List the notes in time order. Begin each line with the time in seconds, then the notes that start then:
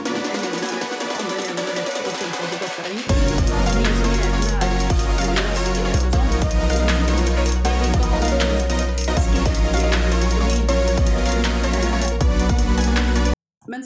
Already playing: F#3, riser
0.05 B2 F#3 B3 D4 B4 D5 B5, snare, closed hi-hat
0.15 F#5, snare
0.24 D5, snare, closed hi-hat
0.34 F#3 A#3 B3 D4 A#4 B4 F#5, snare, closed hi-hat
0.39 closed hi-hat
0.43 F#4, snare, closed hi-hat
0.53 A#3 A#4 B5, snare, closed hi-hat
0.58 closed hi-hat
0.62 F#3 B3 D4 B4 F#5 G#5, snare, closed hi-hat
0.66 closed hi-hat
0.69 A#3 A#4 D5, snare, closed hi-hat
0.81 F#3 B3 D4 B4 F#5 B5, snare, closed hi-hat
0.91 F#5, snare
1.00 F#3 B3 D4 B4 D5, snare, closed hi-hat
1.10 B4, snare, closed hi-hat
1.15 closed hi-hat
1.19 F#4, snare, closed hi-hat
1.29 F#3 B3 D4 B4 D5 B5, snare, closed hi-hat
1.38 F#5, snare, closed hi-hat
1.42 closed hi-hat
1.45 D5, snare, closed hi-hat
1.57 F#3 B3 D4 B4 D5 B5, snare, closed hi-hat, noise sweep
1.67 F#5, snare
1.76 D5, snare, closed hi-hat
1.86 F#3 B3 C#4 D4 B4 C#5 F#5, snare, closed hi-hat
1.91 closed hi-hat
1.95 F#4, snare, closed hi-hat
2.05 B3 B4 B5, snare, closed hi-hat
2.10 closed hi-hat
2.14 F#3 B3 D4 B4 F#5 G#5, snare, closed hi-hat
2.18 closed hi-hat
2.21 G#3 G#4 D5, snare, closed hi-hat
2.33 F#3 B3 D4 B4 F#5 B5, snare, closed hi-hat
2.43 F#5, snare
2.52 D5, snare, closed hi-hat
2.62 F#3 B3 D4 B4 F#5, snare, closed hi-hat
2.67 closed hi-hat
2.71 snare
2.84 snare
2.97 snare
3.09 F#1 F#3 C#4 F4 A#4 C#5 F5, kick, closed hi-hat, crash, impact
3.19 C#5
3.28 A#4, closed hi-hat
3.38 F#3 B3 C#4 F4 F#4 A#4 B4 D#5, kick, closed hi-hat
3.47 F4, closed hi-hat
3.57 B3 B4 F5
3.66 F#3 C#4 F4 A#4 C#5 F5, closed hi-hat
3.70 closed hi-hat
3.73 A#3 A#4, closed hi-hat
3.85 F#3 C#4 F4 A#4 D#5 F5, clap, closed hi-hat
3.95 C#5
4.04 F#3 C#4 F4 A#4 C#5, closed hi-hat
4.14 F#4, closed hi-hat
4.23 F4, closed hi-hat
4.33 F#3 C#4 F4 A#4 C#5 F5
4.42 C#5, closed hi-hat, open hi-hat
4.49 A#4, closed hi-hat
4.61 F#3 C#4 F4 F#4 A#4 C#5 F5 F#5, closed hi-hat
4.71 C#5
4.80 A#4, closed hi-hat
4.90 F#3 C#4 F4 F#4 A#4 D#5 F5, kick, closed hi-hat
4.99 F4, closed hi-hat
5.09 F4 F5
5.18 F#3 C#4 F4 A#4 C#5 F5, closed hi-hat
5.21 closed hi-hat
5.24 F4 A#4 F5, closed hi-hat
5.37 F#3 C#4 F4 A#4 D#5 F5, clap, closed hi-hat
5.47 C#5
5.56 F#3 C#4 F4 A#4 C#5, closed hi-hat
5.66 F#4, closed hi-hat
5.75 F4, closed hi-hat
5.85 F#3 C#4 F4 A#4 C#5 F5
5.94 B1 A#4, closed hi-hat, open hi-hat
6.00 F#4, closed hi-hat
6.13 F3 B3 D#4 F4 A#4 B4 C#5 F5, kick, closed hi-hat
6.23 A#4
6.32 F#4, closed hi-hat
6.42 F3 B3 D#4 F4 A#4 D#5, kick, closed hi-hat
6.51 D#4, closed hi-hat
6.61 D#4 B4 D#5
6.70 F3 B3 D#4 A#4 F5, closed hi-hat
6.73 closed hi-hat
6.76 D#4 F#4 D#5, closed hi-hat
6.89 F3 B3 D#4 A#4 B4 D#5, clap, closed hi-hat
6.99 A#4
7.08 F3 B3 D#4 F#4 A#4 C#5, closed hi-hat
7.18 F4, closed hi-hat
7.27 D#4, closed hi-hat
7.37 F3 B3 D#4 A#4 B4 C#5
7.46 A#4, closed hi-hat, open hi-hat
7.52 F#4, closed hi-hat
7.65 F3 B3 D#4 F#4 A#4 B4 C#5 F#5, closed hi-hat
7.75 A#4
7.84 F#4, closed hi-hat
7.94 F3 B3 D#4 F4 A#4 D#5 F5, kick, closed hi-hat
8.03 D#4, closed hi-hat
8.13 D#4 B4 D#5
8.22 F3 B3 D#4 A#4 F5, closed hi-hat
8.25 closed hi-hat
8.28 C#4 F#4 C#5, closed hi-hat
8.41 F3 B3 D#4 A#4 B4 D#5, clap, closed hi-hat
8.51 A#4
8.60 F#4, closed hi-hat
8.70 F3 B3 D#4 F4 A#4 D#5, closed hi-hat
8.79 D#4, closed hi-hat
8.89 B4
8.98 A#4, closed hi-hat, open hi-hat
9.04 F3 B3 D#4 F#4 A#4 D#5, closed hi-hat
9.17 A#1 F#3 C#4 F4 A#4 C#5 F5, kick, closed hi-hat
9.27 C#5
9.36 A#4, closed hi-hat
9.46 F#3 C#4 D#4 F4 F#4 A#4 D#5, kick, closed hi-hat
9.55 F4, closed hi-hat
9.64 D#4 D#5 F5
9.74 F#3 C#4 F4 A#4 C#5 F5, closed hi-hat
9.77 closed hi-hat
9.80 D#4 A#4 D#5, closed hi-hat
9.93 F#3 C#4 F4 A#4 D#5 F5, clap, closed hi-hat
10.03 C#5
10.12 F#3 C#4 F4 A#4 C#5, closed hi-hat
10.22 F#4, closed hi-hat
10.31 F4, closed hi-hat
10.40 F#3 C#4 F4 A#4 C#5 F5
10.50 C#5, closed hi-hat, open hi-hat
10.56 A#4, closed hi-hat
10.69 F#3 C#4 F4 A#4 C#5 F5, closed hi-hat
10.79 C#5
10.88 A#4, closed hi-hat
10.97 F#3 B3 C#4 F4 F#4 A#4 B4 D#5, kick, closed hi-hat
11.07 F4, closed hi-hat
11.16 B3 B4 F5
11.26 F#3 C#4 F4 A#4 C#5 F5, closed hi-hat
11.29 closed hi-hat
11.32 A#3 A#4, closed hi-hat
11.44 F#3 C#4 F4 A#4 D#5 F5, clap, closed hi-hat
11.55 C#5
11.64 F#3 C#4 F4 A#4 C#5, closed hi-hat
11.73 F#4, closed hi-hat
11.83 F4, closed hi-hat
11.93 F#3 C#4 F4 A#4 C#5 F5
12.02 C#5, closed hi-hat, open hi-hat
12.08 A#4, closed hi-hat
12.21 B1 F#3 B3 D4 B4 D5 B5, kick, closed hi-hat
12.30 F#5
12.40 D5, closed hi-hat
12.49 F#3 A#3 B3 D4 A#4 B4 F#5, kick, closed hi-hat
12.59 F#4, closed hi-hat
12.68 A#3 A#4 B5
12.77 F#3 B3 D4 B4 F#5 G#5, closed hi-hat
12.81 closed hi-hat
12.84 A#3 A#4 D5, closed hi-hat
12.96 F#3 B3 D4 B4 F#5 B5, clap, closed hi-hat
13.06 F#5
13.15 F#3 B3 D4 B4 D5, closed hi-hat
13.25 B4, closed hi-hat